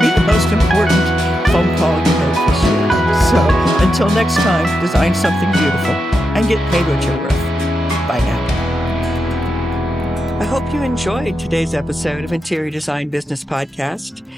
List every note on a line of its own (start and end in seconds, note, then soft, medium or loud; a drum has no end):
0.00 0.49 E2 medium
0.00 0.31 B2 medium
0.00 0.19 E3 medium
0.00 0.18 B3 medium
0.00 1.45 E4 medium
0.00 0.16 F#4 medium
0.00 1.45 F#4 medium
0.00 0.17 B4 medium
0.00 1.45 B4 medium
0.00 0.17 E5 medium
0.00 0.28 F#5 medium
0.00 closed hi-hat medium
0.04 0.33 F#3 soft
0.04 0.17 E4 medium
0.04 0.16 F#4 medium
0.04 tambourine medium
0.17 0.29 E3 medium
0.17 0.48 E3 medium
0.17 0.48 B3 medium
0.17 0.47 E4 medium
0.17 0.46 F#4 medium
0.17 kick medium
0.17 closed hi-hat soft
0.29 0.56 E2 loud
0.29 0.53 F#4 medium
0.29 0.53 B4 medium
0.29 0.70 E5 medium
0.29 kick loud
0.29 closed hi-hat loud
0.33 0.61 E2 medium
0.33 0.61 E3 medium
0.33 0.62 F#3 medium
0.33 0.62 B3 medium
0.33 0.62 E4 medium
0.33 0.62 F#4 medium
0.33 0.54 E5 medium
0.33 snare soft
0.33 tambourine soft
0.46 0.60 E3 medium
0.46 0.61 B3 medium
0.46 0.62 E4 medium
0.46 0.62 F#4 medium
0.46 closed hi-hat soft
0.60 1.34 E2 medium
0.60 0.77 E3 medium
0.60 0.77 B3 medium
0.60 0.76 E4 medium
0.60 0.82 F#4 medium
0.60 0.75 F#4 medium
0.60 0.82 B4 medium
0.60 0.82 C#5 medium
0.60 kick medium
0.60 closed hi-hat medium
0.60 tambourine medium
0.66 0.89 F#3 soft
0.71 0.86 G#5 loud
0.71 closed hi-hat medium
0.75 0.90 E3 medium
0.75 0.91 B3 medium
0.75 0.91 E4 medium
0.75 0.92 F#4 medium
0.75 tambourine soft
0.87 1.47 E2 loud
0.87 1.46 B2 loud
0.87 1.18 E3 loud
0.87 1.19 F#3 medium
0.87 1.32 F#4 medium
0.87 1.32 B4 medium
0.87 1.45 F#5 loud
0.87 snare loud
0.87 closed hi-hat medium
0.87 tambourine loud
0.91 1.20 B3 loud
0.91 1.20 E4 loud
0.91 1.21 F#4 loud
0.91 1.33 F#5 medium
1.04 tambourine medium
1.18 1.48 E3 medium
1.18 1.49 F#3 soft
1.18 1.49 B3 medium
1.18 1.49 E4 medium
1.18 1.50 F#4 medium
1.18 closed hi-hat medium
1.18 tambourine soft
1.34 tambourine soft
1.45 2.33 E2 loud
1.45 2.04 E2 medium
1.45 2.04 B2 medium
1.45 1.75 E3 medium
1.45 1.90 F#4 loud
1.45 1.90 G#4 medium
1.45 2.22 E5 medium
1.45 kick loud
1.45 closed hi-hat medium
1.45 tambourine soft
1.49 1.76 G#3 medium
1.49 1.76 B3 medium
1.49 3.78 E4 medium
1.49 1.77 E4 medium
1.49 3.78 F#4 medium
1.49 1.77 F#4 medium
1.49 3.78 G#4 medium
1.49 1.77 G#4 medium
1.49 1.91 E5 loud
1.63 tambourine soft
1.76 1.92 E3 medium
1.76 1.92 G#3 medium
1.76 1.91 B3 medium
1.76 2.06 E4 medium
1.76 2.06 F#4 medium
1.76 1.89 G#4 medium
1.76 closed hi-hat medium
1.76 tambourine medium
1.91 2.05 E3 soft
1.91 2.05 G#3 medium
1.91 2.06 B3 medium
1.91 2.06 G#4 medium
1.91 tambourine soft
2.05 2.63 E2 medium
2.05 2.63 B2 medium
2.05 2.32 E3 medium
2.05 2.33 G#3 loud
2.05 2.34 B3 medium
2.05 2.48 F#4 medium
2.05 2.35 F#4 medium
2.05 2.48 G#4 medium
2.05 2.35 G#4 loud
2.05 2.48 B4 medium
2.05 snare loud
2.05 closed hi-hat medium
2.05 tambourine medium
2.09 2.33 E4 medium
2.22 2.58 D5 medium
2.33 2.50 E3 medium
2.33 2.49 G#3 medium
2.33 2.48 B3 medium
2.33 2.63 E4 medium
2.33 2.64 F#4 medium
2.33 2.47 G#4 medium
2.33 2.48 B4 medium
2.33 closed hi-hat medium
2.33 tambourine medium
2.48 2.61 E2 medium
2.48 2.79 E3 medium
2.48 2.78 G#3 medium
2.48 2.78 B3 medium
2.48 2.76 G#4 medium
2.48 3.06 C#5 medium
2.48 kick medium
2.48 closed hi-hat soft
2.48 tambourine soft
2.62 2.92 E2 medium
2.62 2.87 G#2 medium
2.62 2.92 E3 medium
2.62 2.92 G#3 medium
2.62 2.93 B3 medium
2.62 2.91 E4 medium
2.62 2.84 F#4 medium
2.62 2.92 F#4 medium
2.62 2.84 G#4 medium
2.62 2.85 E5 loud
2.62 kick medium
2.62 snare medium
2.62 tambourine soft
2.78 2.91 E3 medium
2.78 2.92 G#3 medium
2.78 2.93 B3 medium
2.78 2.94 G#4 medium
2.78 tambourine soft
2.90 3.66 E2 medium
2.90 3.08 E3 medium
2.90 3.07 G#3 medium
2.90 3.06 B3 medium
2.90 3.13 F#4 medium
2.90 3.21 F#4 medium
2.90 3.13 G#4 medium
2.90 3.45 B4 medium
2.90 3.14 E5 medium
2.90 mid tom medium
2.90 tambourine medium
2.95 3.05 G#4 medium
3.07 3.21 E3 medium
3.07 3.21 G#3 medium
3.07 3.22 B3 medium
3.07 3.22 G#4 medium
3.07 3.49 G#4 medium
3.07 tambourine soft
3.20 3.77 E2 loud
3.20 3.77 B2 loud
3.20 3.48 E3 medium
3.20 3.49 G#3 loud
3.20 3.50 B3 loud
3.20 3.63 F#4 medium
3.20 3.64 G#4 medium
3.20 3.51 G#4 loud
3.20 3.64 E5 medium
3.20 kick medium
3.20 tambourine loud
3.24 3.50 E4 medium
3.24 3.51 F#4 medium
3.35 mid tom medium
3.35 tambourine medium
3.49 3.77 E3 medium
3.49 3.77 G#3 medium
3.49 3.78 B3 medium
3.49 3.78 E4 medium
3.49 3.79 E4 medium
3.49 3.80 F#4 medium
3.49 3.78 G#4 medium
3.49 4.33 C#5 medium
3.49 kick medium
3.49 tambourine soft
3.65 snare medium
3.65 tambourine soft
3.78 4.22 E2 medium
3.78 4.78 E2 medium
3.78 4.22 B2 medium
3.78 3.93 E3 medium
3.78 4.09 F#3 medium
3.78 3.92 B3 medium
3.78 3.92 E4 medium
3.78 3.91 F#4 medium
3.78 kick medium
3.78 closed hi-hat medium
3.92 muted overdriven electric guitar stroke soft
4.08 4.36 F#3 soft
4.08 4.37 B3 soft
4.08 4.37 E4 soft
4.08 4.37 F#4 soft
4.08 snare soft
4.08 closed hi-hat medium
4.22 4.36 E3 soft
4.22 4.36 B3 medium
4.22 4.38 E4 medium
4.22 4.37 F#4 medium
4.36 5.09 E2 medium
4.36 5.10 B2 medium
4.36 4.81 E3 medium
4.36 4.66 F#3 medium
4.36 4.80 B3 medium
4.36 4.80 E4 medium
4.36 4.79 F#4 medium
4.36 4.67 D5 medium
4.36 snare medium
4.36 closed hi-hat medium
4.65 4.94 F#3 soft
4.65 4.95 B3 soft
4.65 4.95 E4 medium
4.65 4.95 F#4 soft
4.65 5.24 E5 medium
4.65 closed hi-hat medium
4.80 muted overdriven electric guitar stroke soft
4.94 5.95 F#2 medium
4.94 5.12 E3 medium
4.94 5.24 F#3 medium
4.94 5.10 B3 medium
4.94 5.10 E4 medium
4.94 5.08 F#4 medium
4.94 kick loud
4.94 closed hi-hat medium
5.09 5.24 E3 medium
5.09 5.24 B3 medium
5.09 5.26 E4 medium
5.09 5.26 F#4 medium
5.24 5.55 E3 medium
5.24 5.52 F#3 soft
5.24 5.54 B3 medium
5.24 5.56 E4 medium
5.24 5.55 F#4 medium
5.24 5.52 G#5 medium
5.24 closed hi-hat medium
5.53 6.11 E2 medium
5.53 6.11 B2 medium
5.53 5.84 E3 loud
5.53 5.83 F#3 medium
5.53 5.84 B3 medium
5.53 5.85 E4 loud
5.53 5.85 F#4 loud
5.53 5.84 F#5 medium
5.53 snare medium
5.53 closed hi-hat medium
5.81 6.00 E3 medium
5.81 6.12 F#3 soft
5.81 5.99 B3 medium
5.81 6.12 E4 medium
5.81 7.86 E5 medium
5.81 closed hi-hat soft
5.86 5.99 E4 medium
5.86 5.98 F#4 medium
5.99 6.13 E3 soft
5.99 6.12 B3 medium
5.99 6.14 E4 medium
5.99 6.11 F#4 medium
6.12 7.13 C#2 medium
6.12 6.56 C#3 medium
6.12 6.28 E3 medium
6.12 6.28 G#3 medium
6.12 6.27 C#4 medium
6.12 6.27 E4 medium
6.12 6.39 G#4 medium
6.12 kick medium
6.12 closed hi-hat medium
6.28 muted overdriven electric guitar stroke soft
6.41 6.71 C#4 soft
6.41 6.71 E4 soft
6.41 6.71 G#4 soft
6.41 closed hi-hat medium
6.56 6.71 G#3 medium
6.56 6.71 C#4 medium
6.56 6.72 E4 medium
6.71 7.45 C#3 medium
6.71 7.15 E3 medium
6.71 7.15 G#3 medium
6.71 7.15 C#4 medium
6.71 7.15 E4 medium
6.71 6.97 G#4 loud
6.71 cross-stick loud
6.71 closed hi-hat medium
6.99 7.29 C#4 soft
6.99 7.30 E4 medium
6.99 7.29 G#4 medium
6.99 closed hi-hat medium
7.16 muted overdriven electric guitar stroke soft
7.29 8.06 E2 medium
7.29 7.58 E3 medium
7.29 7.46 G#3 medium
7.29 7.45 C#4 medium
7.29 7.43 E4 medium
7.29 7.57 G#4 medium
7.29 kick medium
7.29 closed hi-hat medium
7.44 7.59 G#3 medium
7.44 7.60 C#4 medium
7.44 7.61 E4 medium
7.58 7.88 E3 medium
7.58 7.89 G#3 medium
7.58 7.90 C#4 medium
7.58 7.90 E4 medium
7.58 7.88 G#4 medium
7.58 closed hi-hat medium
7.89 8.46 C#3 medium
7.89 8.18 E3 medium
7.89 8.19 G#3 medium
7.89 8.20 C#4 medium
7.89 8.20 E4 loud
7.89 8.18 G#4 medium
7.89 cross-stick medium
7.89 closed hi-hat medium
8.19 8.44 B1 medium
8.19 8.47 E3 medium
8.19 8.35 G#3 medium
8.19 8.34 C#4 medium
8.19 8.32 E4 medium
8.19 8.48 G#4 medium
8.19 kick medium
8.19 closed hi-hat soft
8.33 8.48 G#3 soft
8.33 8.47 C#4 medium
8.33 8.46 E4 medium
8.47 12.31 E1 medium
8.47 12.34 E2 medium
8.47 12.35 B2 medium
8.47 12.35 E3 medium
8.47 12.35 G#3 medium
8.47 12.36 B3 medium
8.47 kick soft
8.47 ride medium
8.51 12.38 B3 medium
8.51 12.36 E4 medium
8.57 12.39 E4 medium
8.57 12.41 G#4 medium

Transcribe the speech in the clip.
be the most important phone call you make this year. So until next time, design something beautiful and get paid what you're worth. Bye now. I hope you enjoyed today's episode of Interior Design Business Podcast.